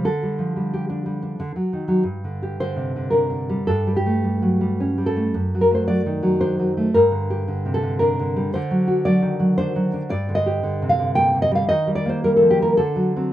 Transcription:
\new Staff \with { instrumentName = "Nylon-string guitar" } { \clef bass \time 3/4 \key g \minor \tempo 4 = 111 << { a'2~ a'8 r8 | r4 c''4 bes'4 | a'8 g'2 a'8~ | a'8 bes'16 c''16 d''4 c''4 |
bes'4. a'8 bes'4 | c''4 d''4 c''4 | d''8 ees''4 f''8 g''8 ees''16 f''16 | ees''8 d''16 c''16 bes'16 a'16 g'16 bes'16 a'4 | } \\ { d16 g16 f16 g16 g'16 d'16 g16 d'16 d16 fis16 ees16 fis16 | \tuplet 3/2 { g,8 d8 g'8 d8 c8 d8 d'8 d8 g8 } | \tuplet 3/2 { g,8 g8 a8 g8 fis8 g8 cis'8 g8 a8 } | \tuplet 3/2 { fis,8 fis8 a8 fis8 ees8 fis8 d'8 fis8 a8 } |
\tuplet 3/2 { g,8 d8 g'8 d8 c8 d8 d'8 d8 g8 } | \tuplet 3/2 { d8 fis8 fis'8 fis8 ees8 fis8 d'8 fis8 d'8 } | \tuplet 3/2 { g,8 d8 g'8 d8 c8 d8 bes8 d8 g8 } | \tuplet 3/2 { ees8 g8 bes8 g8 f8 g8 d8 fis8 <fis c'>8 } | } >> }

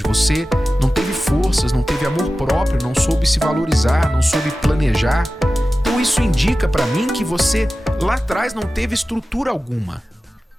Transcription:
<<
  \new Staff \with { instrumentName = "Steel pan" } { \time 4/4 \key a \mixolydian \tempo 4 = 98 a'8 r16 b'16 r8 a'16 r8. a'16 r16 b'8. r16 | cis''8 r16 cis''16 r8 e''16 r8. e''16 r16 d''8. r16 | a'8 r16 b'16 r8 a'16 r8. a'16 r16 b'8. r16 | cis''8 r16 cis''16 r8 e''16 r16 d''16 r16 e''16 r8 d''16 r16 a'16 | }
  \new Staff \with { instrumentName = "Synth stab" } { \time 4/4 \key a \mixolydian <a cis' e' a'>16 r8 <a cis' e' a'>16 r8 <a cis' e' a'>16 r16 <g b d' g'>4. <g b d' g'>16 r16 | <a cis' e' a'>8. <a cis' e' a'>16 r8 <a cis' e' a'>16 r16 <a d' fis' a'>4. <a d' fis' a'>16 r16 | <a cis' e' a'>16 r8 <a cis' e' a'>16 r8 <a cis' e' a'>16 r16 <b d' g' b'>4. <b d' g' b'>16 r16 | <a cis' e' a'>8. <a cis' e' a'>16 r8 <a cis' e' a'>16 r16 <a d' fis' a'>4. <a d' fis' a'>16 r16 | }
  \new Staff \with { instrumentName = "Analog synth bass" } { \clef bass \time 4/4 \key a \mixolydian a,,8 r16 fis,,8. r8 g,,4 r4 | a,,8 r16 a,,8. r8 d,4 r8 g,,8 | a,,8 r16 fis,,8. r8 g,,4 r4 | a,,8 r16 a,,8. r8 d,4 r8 cis,8 | }
  \new DrumStaff \with { instrumentName = "Drums" } \drummode { \time 4/4 <hh bd>16 hh16 hh16 bd16 hh16 hh16 <hc hh sn>8 <hh bd>16 hh16 <hh bd>8 <hc hh ss sn>16 hh16 hh8 | <hh bd>16 hh16 hh16 bd16 hh16 hh16 hh8 <hh bd>16 hh16 <hh bd>8 <hc hh ss sn>16 hh16 <hh bd>8 | <hh bd>16 hh16 hh16 bd16 hh16 hh16 <hc hh sn>8 <hh bd>16 hh16 <hh bd>8 <hc hh ss sn>16 hh16 hh8 | <hh bd>16 hh16 hh16 bd16 hh16 hh16 hh8 <hh bd>16 hh16 <hh bd>8 <hc hh ss sn>16 hh16 <hh bd>16 sn16 | }
>>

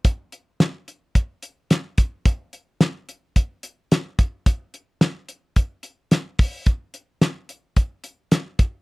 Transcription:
\new DrumStaff \with { instrumentName = "Drums" } \drummode { \time 4/4 \tempo 4 = 109 <hh bd>8 hh8 <hh sn>8 hh8 <hh bd>8 hh8 <hh sn>8 <hh bd>8 | <hh bd>8 hh8 <hh sn>8 hh8 <hh bd>8 hh8 <hh sn>8 <hh bd>8 | <hh bd>8 hh8 <hh sn>8 hh8 <hh bd>8 hh8 <hh sn>8 <hho bd>8 | <hh bd>8 hh8 <hh sn>8 hh8 <hh bd>8 hh8 <hh sn>8 <hh bd>8 | }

